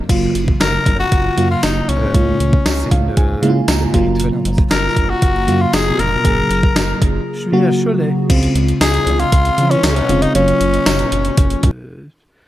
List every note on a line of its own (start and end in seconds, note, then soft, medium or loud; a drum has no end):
0.00 0.09 C#3 medium
0.00 0.09 F#3 medium
0.00 0.10 A#3 medium
0.00 0.10 F4 medium
0.09 0.28 F#1 loud
0.09 0.99 C#3 medium
0.09 1.00 F#3 medium
0.09 1.00 A#3 medium
0.09 1.00 F4 medium
0.09 kick loud
0.09 closed hi-hat loud
0.09 crash medium
0.35 0.54 F#1 medium
0.35 closed hi-hat medium
0.48 kick medium
0.60 0.79 F#1 loud
0.60 0.97 A#4 loud
0.60 snare loud
0.60 closed hi-hat medium
0.60 tambourine medium
0.86 1.05 F#1 loud
0.86 kick medium
0.86 closed hi-hat medium
1.00 1.47 F#4 medium
1.12 1.30 F#1 loud
1.12 kick medium
1.12 closed hi-hat medium
1.37 1.56 F#2 loud
1.37 2.05 C#3 medium
1.37 2.05 F#3 medium
1.37 2.05 A#3 medium
1.37 2.06 F4 medium
1.37 closed hi-hat medium
1.51 1.65 F4 medium
1.63 1.82 F#1 medium
1.63 1.91 D#4 medium
1.63 snare loud
1.63 closed hi-hat medium
1.63 tambourine medium
1.89 2.07 C2 loud
1.89 2.92 C#4 medium
1.89 closed hi-hat medium
2.14 2.33 C#2 loud
2.14 3.04 C#3 medium
2.14 3.05 G#3 medium
2.14 3.05 A#3 medium
2.14 3.05 F4 medium
2.14 kick loud
2.14 closed hi-hat medium
2.40 2.59 C#2 medium
2.40 closed hi-hat medium
2.53 kick medium
2.66 2.84 C#2 loud
2.66 snare loud
2.66 closed hi-hat medium
2.66 tambourine medium
2.91 3.10 C#2 loud
2.91 3.15 F5 medium
2.91 kick medium
2.91 closed hi-hat medium
3.17 3.36 C#2 loud
3.17 3.65 G#5 medium
3.17 kick medium
3.17 closed hi-hat medium
3.42 3.92 C#3 medium
3.42 3.61 C#3 medium
3.42 3.94 G#3 medium
3.42 3.93 A#3 medium
3.42 3.49 E4 medium
3.42 closed hi-hat medium
3.50 3.93 F4 medium
3.68 3.87 C#2 loud
3.68 4.16 A#5 medium
3.68 snare loud
3.68 closed hi-hat medium
3.68 tambourine medium
3.93 4.31 F#1 loud
3.93 4.84 C#3 medium
3.93 4.84 F#3 medium
3.93 4.84 A#3 medium
3.93 4.84 F4 medium
3.93 kick loud
3.93 closed hi-hat medium
4.20 closed hi-hat medium
4.45 4.64 F#1 loud
4.45 closed hi-hat medium
4.58 kick medium
4.71 4.89 F#1 loud
4.71 5.12 A#4 loud
4.71 snare loud
4.71 closed hi-hat medium
4.71 tambourine medium
4.96 5.15 F#1 loud
4.96 kick medium
4.96 closed hi-hat medium
5.10 5.63 F#4 medium
5.22 5.49 F#1 loud
5.22 kick medium
5.22 closed hi-hat loud
5.47 5.66 F#2 loud
5.47 6.15 C#3 medium
5.47 6.15 F#3 medium
5.47 6.16 A#3 medium
5.47 6.16 F4 medium
5.47 closed hi-hat medium
5.61 5.76 F4 medium
5.73 5.92 F#1 loud
5.73 6.01 G#4 medium
5.73 snare loud
5.73 closed hi-hat medium
5.73 tambourine medium
5.99 6.17 F1 medium
5.99 7.02 A#4 loud
5.99 closed hi-hat medium
6.24 6.43 F#1 loud
6.24 7.15 C#3 medium
6.24 7.15 F#3 medium
6.24 7.15 A#3 medium
6.24 7.15 G#4 medium
6.24 kick loud
6.24 closed hi-hat loud
6.50 6.69 F#1 loud
6.50 closed hi-hat medium
6.63 kick medium
6.76 6.94 F#1 medium
6.76 snare loud
6.76 closed hi-hat medium
6.76 tambourine medium
7.02 7.20 F#1 loud
7.02 kick medium
7.02 closed hi-hat medium
7.52 8.20 C#3 medium
7.52 8.21 F#3 medium
7.52 8.21 A#3 medium
7.52 8.21 F#4 loud
8.29 8.48 C#2 loud
8.29 9.20 C#3 medium
8.29 9.20 G#3 medium
8.29 9.20 C4 medium
8.29 9.20 F4 medium
8.29 kick loud
8.29 closed hi-hat loud
8.29 crash medium
8.43 closed hi-hat medium
8.55 8.74 C#2 loud
8.55 closed hi-hat medium
8.68 closed hi-hat soft
8.81 8.99 C#2 loud
8.81 9.22 G#4 loud
8.81 9.17 G#5 medium
8.81 snare loud
8.81 closed hi-hat medium
8.81 tambourine medium
8.94 closed hi-hat soft
9.07 9.25 C#2 loud
9.07 closed hi-hat medium
9.20 9.73 F4 medium
9.20 9.71 F5 medium
9.20 closed hi-hat soft
9.32 9.51 C#2 loud
9.32 kick loud
9.32 closed hi-hat medium
9.45 closed hi-hat soft
9.58 9.76 C#3 medium
9.58 closed hi-hat medium
9.71 10.24 C#4 medium
9.71 10.22 C#5 medium
9.71 closed hi-hat medium
9.83 10.02 C#2 medium
9.83 snare loud
9.83 closed hi-hat medium
9.83 tambourine medium
9.96 closed hi-hat soft
10.09 10.28 F1 medium
10.09 10.32 C#3 medium
10.09 10.32 G#3 medium
10.09 10.32 C4 medium
10.09 10.32 F4 medium
10.09 closed hi-hat medium
10.22 10.35 D#4 medium
10.22 10.35 D#5 medium
10.22 closed hi-hat medium
10.34 10.53 F#1 loud
10.34 11.25 C#3 medium
10.34 11.25 F#3 medium
10.34 11.25 A#3 medium
10.34 11.71 C#4 medium
10.34 11.25 F4 medium
10.34 11.71 C#5 medium
10.34 closed hi-hat loud
10.48 closed hi-hat medium
10.60 10.79 F#1 loud
10.60 closed hi-hat medium
10.74 closed hi-hat soft
10.86 11.05 F#1 loud
10.86 snare loud
10.86 closed hi-hat medium
10.86 tambourine medium
10.99 closed hi-hat soft
11.12 11.30 F#1 loud
11.12 closed hi-hat medium
11.25 closed hi-hat medium
11.37 11.56 F#1 loud
11.37 kick loud
11.37 closed hi-hat loud
11.50 closed hi-hat medium
11.63 11.71 F#2 medium
11.63 kick medium
11.63 closed hi-hat medium